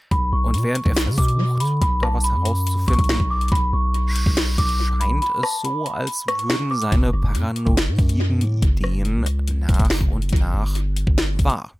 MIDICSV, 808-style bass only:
0, 0, Header, 1, 2, 480
1, 0, Start_track
1, 0, Tempo, 425532
1, 129, Time_signature, 4, 2, 24, 8
1, 13010, End_track
2, 0, Start_track
2, 0, Title_t, "808-style bass"
2, 0, Program_c, 0, 38
2, 128, Note_on_c, 0, 35, 113
2, 359, Note_off_c, 0, 35, 0
2, 368, Note_on_c, 0, 35, 105
2, 608, Note_on_c, 0, 47, 98
2, 625, Note_off_c, 0, 35, 0
2, 722, Note_off_c, 0, 47, 0
2, 968, Note_on_c, 0, 35, 113
2, 1208, Note_on_c, 0, 50, 98
2, 1225, Note_off_c, 0, 35, 0
2, 1322, Note_off_c, 0, 50, 0
2, 1328, Note_on_c, 0, 47, 106
2, 1808, Note_on_c, 0, 50, 102
2, 1825, Note_off_c, 0, 47, 0
2, 2036, Note_off_c, 0, 50, 0
2, 2048, Note_on_c, 0, 35, 104
2, 2648, Note_on_c, 0, 42, 96
2, 2665, Note_off_c, 0, 35, 0
2, 3218, Note_off_c, 0, 42, 0
2, 3248, Note_on_c, 0, 33, 107
2, 3363, Note_off_c, 0, 33, 0
2, 3368, Note_on_c, 0, 35, 102
2, 3599, Note_off_c, 0, 35, 0
2, 3608, Note_on_c, 0, 35, 100
2, 3954, Note_off_c, 0, 35, 0
2, 3969, Note_on_c, 0, 35, 114
2, 4199, Note_off_c, 0, 35, 0
2, 4208, Note_on_c, 0, 35, 104
2, 4784, Note_off_c, 0, 35, 0
2, 4808, Note_on_c, 0, 35, 105
2, 5154, Note_off_c, 0, 35, 0
2, 5168, Note_on_c, 0, 35, 107
2, 5859, Note_off_c, 0, 35, 0
2, 7808, Note_on_c, 0, 30, 108
2, 8039, Note_off_c, 0, 30, 0
2, 8048, Note_on_c, 0, 30, 109
2, 8288, Note_on_c, 0, 42, 104
2, 8305, Note_off_c, 0, 30, 0
2, 8402, Note_off_c, 0, 42, 0
2, 8648, Note_on_c, 0, 30, 109
2, 8888, Note_on_c, 0, 45, 102
2, 8905, Note_off_c, 0, 30, 0
2, 9002, Note_off_c, 0, 45, 0
2, 9007, Note_on_c, 0, 42, 108
2, 9488, Note_on_c, 0, 45, 104
2, 9505, Note_off_c, 0, 42, 0
2, 9716, Note_off_c, 0, 45, 0
2, 9728, Note_on_c, 0, 30, 102
2, 10328, Note_on_c, 0, 37, 97
2, 10345, Note_off_c, 0, 30, 0
2, 10898, Note_off_c, 0, 37, 0
2, 10928, Note_on_c, 0, 28, 107
2, 11043, Note_off_c, 0, 28, 0
2, 11048, Note_on_c, 0, 30, 102
2, 11279, Note_off_c, 0, 30, 0
2, 11287, Note_on_c, 0, 30, 103
2, 11633, Note_off_c, 0, 30, 0
2, 11648, Note_on_c, 0, 31, 109
2, 11879, Note_off_c, 0, 31, 0
2, 11888, Note_on_c, 0, 31, 107
2, 12464, Note_off_c, 0, 31, 0
2, 12488, Note_on_c, 0, 31, 104
2, 12834, Note_off_c, 0, 31, 0
2, 12848, Note_on_c, 0, 31, 107
2, 13010, Note_off_c, 0, 31, 0
2, 13010, End_track
0, 0, End_of_file